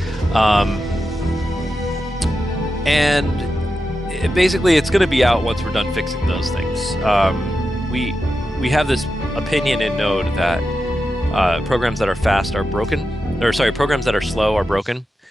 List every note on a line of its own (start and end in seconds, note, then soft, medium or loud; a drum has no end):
0.00 0.18 E1 medium
0.00 riser medium
0.21 4.18 E1 medium
0.21 0.36 E1 medium
0.21 0.30 E2 medium
0.21 0.43 E2 medium
0.21 0.42 E3 medium
0.21 1.18 E3 medium
0.21 0.53 E4 medium
0.21 1.18 E4 medium
0.21 5.18 B4 medium
0.21 1.18 E5 medium
0.21 4.18 G5 medium
0.21 taiko medium
0.21 impact medium
0.54 0.69 E1 soft
0.54 0.63 E2 soft
0.54 0.76 E2 medium
0.54 0.62 D4 medium
0.54 0.75 E4 medium
0.54 taiko mid soft
0.88 1.02 E1 medium
0.88 0.97 E2 medium
0.88 1.09 E2 medium
0.88 1.09 G3 medium
0.88 0.96 E4 soft
1.20 1.34 E1 medium
1.20 1.42 E2 medium
1.20 1.31 E2 medium
1.20 1.42 E3 medium
1.20 2.22 B3 medium
1.20 1.53 E4 medium
1.20 2.21 B4 medium
1.20 2.20 B5 medium
1.20 taiko medium
1.54 1.69 E1 soft
1.54 1.63 E2 soft
1.54 1.76 E2 medium
1.54 1.75 G3 medium
1.54 1.62 D4 medium
1.89 2.09 E3 medium
2.21 2.35 E1 medium
2.21 2.42 E2 medium
2.21 2.30 E2 medium
2.21 2.42 E3 medium
2.21 3.20 A3 medium
2.21 2.53 E4 medium
2.21 3.20 A4 medium
2.21 3.21 A5 medium
2.21 taiko medium
2.54 2.69 E1 soft
2.54 2.75 E2 medium
2.54 2.63 E2 soft
2.54 2.62 D4 medium
2.54 2.75 E4 medium
2.54 taiko mid soft
2.88 3.02 E1 soft
2.88 3.09 E2 medium
2.88 2.98 E2 medium
2.88 3.08 G3 medium
2.88 2.96 E4 soft
3.21 3.36 E1 medium
3.21 3.42 E2 medium
3.21 3.31 E2 medium
3.21 3.42 E3 medium
3.21 4.22 G3 medium
3.21 3.53 E4 medium
3.21 4.22 G4 medium
3.21 4.22 G5 medium
3.21 taiko medium
3.55 3.69 E1 soft
3.55 3.76 E2 medium
3.55 3.65 E2 soft
3.55 3.76 G3 medium
3.55 3.63 D4 medium
3.89 4.09 E3 medium
4.21 8.25 E1 medium
4.21 4.36 E1 medium
4.21 4.42 E2 medium
4.21 4.30 E2 medium
4.21 5.22 E3 medium
4.21 4.42 A3 medium
4.21 4.53 C4 medium
4.21 5.20 E4 medium
4.21 5.20 E5 medium
4.21 8.18 A5 medium
4.21 taiko medium
4.55 4.69 E1 medium
4.55 4.76 E2 medium
4.55 4.64 E2 soft
4.55 4.64 B3 soft
4.55 4.75 A4 medium
4.89 5.03 E1 soft
4.89 4.97 E2 medium
4.89 5.09 E2 medium
4.89 4.97 C4 medium
4.89 5.09 C4 medium
5.22 5.36 E1 medium
5.22 5.42 E2 medium
5.22 5.31 E2 medium
5.22 5.42 A3 medium
5.22 5.53 C4 medium
5.22 6.23 C4 medium
5.22 8.22 A4 medium
5.22 6.22 C5 medium
5.22 6.22 C6 medium
5.22 taiko medium
5.55 5.70 E1 medium
5.55 5.64 E2 medium
5.55 5.76 E2 medium
5.55 5.75 C4 medium
5.55 5.64 C4 medium
5.90 6.09 E3 medium
6.22 6.36 E1 medium
6.22 6.31 E2 medium
6.22 6.43 E2 medium
6.22 6.53 C3 medium
6.22 6.42 A3 medium
6.22 7.20 B3 medium
6.22 7.20 B4 medium
6.22 7.20 B5 medium
6.22 taiko medium
6.56 6.69 E1 medium
6.56 6.64 E2 soft
6.56 6.76 E2 medium
6.56 6.64 B3 soft
6.56 6.76 A4 medium
6.89 7.02 E1 medium
6.89 6.97 E2 medium
6.89 7.09 E2 medium
6.89 7.09 C3 medium
6.89 6.98 C3 soft
7.21 7.36 E1 medium
7.21 7.30 E2 medium
7.21 7.43 E2 medium
7.21 7.42 A3 medium
7.21 8.21 A3 medium
7.21 7.53 C4 medium
7.21 8.20 A4 medium
7.21 8.21 A5 medium
7.21 taiko mid medium
7.56 7.70 E1 soft
7.56 7.64 E2 medium
7.56 7.76 E2 medium
7.56 7.64 B3 medium
7.56 7.76 C4 medium
7.56 taiko low-mid medium
7.90 8.10 E3 medium
7.90 taiko low medium
8.22 12.25 D1 medium
8.22 8.30 D2 medium
8.22 8.36 D2 medium
8.22 8.43 D2 medium
8.22 8.42 D3 medium
8.22 9.20 A3 medium
8.22 8.54 D4 medium
8.22 12.19 F#4 medium
8.22 9.05 A4 medium
8.22 9.20 A5 medium
8.22 12.19 A5 medium
8.22 taiko medium
8.55 8.76 D2 medium
8.55 8.64 D2 soft
8.55 8.70 D2 soft
8.55 8.64 C4 soft
8.55 8.75 D4 medium
8.89 9.09 D2 medium
8.89 8.97 D2 medium
8.89 9.03 D2 soft
8.89 9.09 F#3 medium
8.89 8.98 D4 soft
9.21 9.36 D2 medium
9.21 9.31 D2 medium
9.21 9.43 D2 medium
9.21 9.42 D3 medium
9.21 9.53 D4 medium
9.21 10.22 D4 medium
9.21 10.20 D5 medium
9.21 10.23 D6 medium
9.21 taiko medium
9.55 9.76 D2 medium
9.55 9.69 D2 soft
9.55 9.64 D2 soft
9.55 9.75 F#3 medium
9.55 9.63 C4 medium
9.89 10.09 D3 medium
10.21 10.43 D2 medium
10.21 10.36 D2 medium
10.21 10.31 D2 medium
10.21 10.42 D3 medium
10.21 11.21 B3 medium
10.21 10.53 D4 medium
10.21 11.22 B4 medium
10.21 11.22 B5 medium
10.21 taiko medium
10.55 10.76 D2 medium
10.55 10.70 D2 soft
10.55 10.66 D2 soft
10.55 10.63 C3 soft
10.55 10.76 D4 medium
10.88 11.09 D2 medium
10.88 11.03 D2 soft
10.88 10.99 D2 soft
10.88 11.09 F#3 medium
10.88 10.96 D4 soft
11.22 11.42 D2 medium
11.22 11.36 D2 medium
11.22 11.31 D2 medium
11.22 11.43 D3 medium
11.22 12.21 A3 medium
11.22 11.53 D4 medium
11.22 12.22 A4 medium
11.22 12.23 A5 medium
11.22 taiko medium
11.56 11.76 D2 medium
11.56 11.70 D2 soft
11.56 11.65 D2 soft
11.56 11.76 F#3 medium
11.56 11.64 C4 medium
11.89 12.09 D3 soft
12.22 12.36 E1 medium
12.22 14.78 E1 medium
12.22 12.42 E2 medium
12.22 12.31 E2 medium
12.22 12.42 E3 medium
12.22 13.21 G3 medium
12.22 12.53 B3 soft
12.22 14.78 E4 soft
12.22 13.20 G4 medium
12.22 14.78 E5 medium
12.22 13.23 G5 medium
12.22 taiko medium
12.56 12.69 E1 soft
12.56 12.76 E2 soft
12.56 12.65 E2 soft
12.56 12.64 A3 soft
12.56 12.76 E4 medium
12.89 13.03 E1 soft
12.89 13.09 E2 medium
12.89 12.98 E2 soft
12.89 13.09 G3 soft
12.89 12.98 B3 soft
13.22 13.36 E1 medium
13.22 13.42 E2 medium
13.22 13.31 E2 medium
13.22 13.42 E3 medium
13.22 14.21 F#3 soft
13.22 13.54 B3 soft
13.22 14.23 F#4 medium
13.22 14.23 F#5 soft
13.22 taiko medium
13.55 13.70 E1 soft
13.55 13.75 E2 medium
13.55 13.64 E2 soft
13.55 13.76 E3 medium
13.55 13.64 A3 soft
13.90 14.09 E3 soft
14.21 14.36 E1 soft
14.21 14.42 E2 medium
14.21 14.30 E2 soft
14.21 14.42 E3 medium
14.21 14.78 E3 soft
14.21 14.53 B3 soft
14.21 14.78 E4 soft
14.21 14.78 E5 soft
14.55 14.70 E1 soft
14.55 14.76 E2 soft
14.55 14.64 E2 soft
14.55 14.63 A3 soft
14.55 14.76 E4 soft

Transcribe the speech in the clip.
Um, and basically, it's going to be out once we're done fixing those things. Um, we we have this opinion in Node that uh, programs that are fast are broken, or sorry, programs that are slow are broken.